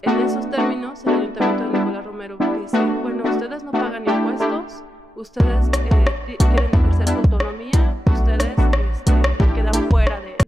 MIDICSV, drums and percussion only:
0, 0, Header, 1, 2, 480
1, 0, Start_track
1, 0, Key_signature, 2, "minor"
1, 0, Tempo, 666667
1, 49, Time_signature, 4, 2, 24, 8
1, 7510, End_track
2, 0, Start_track
2, 0, Title_t, "Drums"
2, 3888, Note_on_c, 9, 36, 112
2, 3960, Note_off_c, 9, 36, 0
2, 4128, Note_on_c, 9, 37, 86
2, 4130, Note_on_c, 9, 42, 71
2, 4200, Note_off_c, 9, 37, 0
2, 4202, Note_off_c, 9, 42, 0
2, 4257, Note_on_c, 9, 36, 91
2, 4329, Note_off_c, 9, 36, 0
2, 4368, Note_on_c, 9, 37, 87
2, 4440, Note_off_c, 9, 37, 0
2, 4609, Note_on_c, 9, 42, 73
2, 4681, Note_off_c, 9, 42, 0
2, 4735, Note_on_c, 9, 37, 95
2, 4807, Note_off_c, 9, 37, 0
2, 4848, Note_on_c, 9, 36, 91
2, 4920, Note_off_c, 9, 36, 0
2, 5089, Note_on_c, 9, 42, 77
2, 5161, Note_off_c, 9, 42, 0
2, 5214, Note_on_c, 9, 36, 88
2, 5286, Note_off_c, 9, 36, 0
2, 5329, Note_on_c, 9, 37, 84
2, 5401, Note_off_c, 9, 37, 0
2, 5568, Note_on_c, 9, 42, 66
2, 5569, Note_on_c, 9, 36, 92
2, 5640, Note_off_c, 9, 42, 0
2, 5641, Note_off_c, 9, 36, 0
2, 5808, Note_on_c, 9, 36, 104
2, 5880, Note_off_c, 9, 36, 0
2, 6046, Note_on_c, 9, 37, 89
2, 6049, Note_on_c, 9, 42, 74
2, 6118, Note_off_c, 9, 37, 0
2, 6121, Note_off_c, 9, 42, 0
2, 6287, Note_on_c, 9, 37, 88
2, 6359, Note_off_c, 9, 37, 0
2, 6528, Note_on_c, 9, 42, 74
2, 6600, Note_off_c, 9, 42, 0
2, 6654, Note_on_c, 9, 37, 96
2, 6726, Note_off_c, 9, 37, 0
2, 6767, Note_on_c, 9, 36, 87
2, 6839, Note_off_c, 9, 36, 0
2, 7009, Note_on_c, 9, 42, 77
2, 7081, Note_off_c, 9, 42, 0
2, 7133, Note_on_c, 9, 36, 92
2, 7205, Note_off_c, 9, 36, 0
2, 7248, Note_on_c, 9, 37, 86
2, 7320, Note_off_c, 9, 37, 0
2, 7485, Note_on_c, 9, 37, 92
2, 7487, Note_on_c, 9, 42, 67
2, 7488, Note_on_c, 9, 36, 96
2, 7510, Note_off_c, 9, 36, 0
2, 7510, Note_off_c, 9, 37, 0
2, 7510, Note_off_c, 9, 42, 0
2, 7510, End_track
0, 0, End_of_file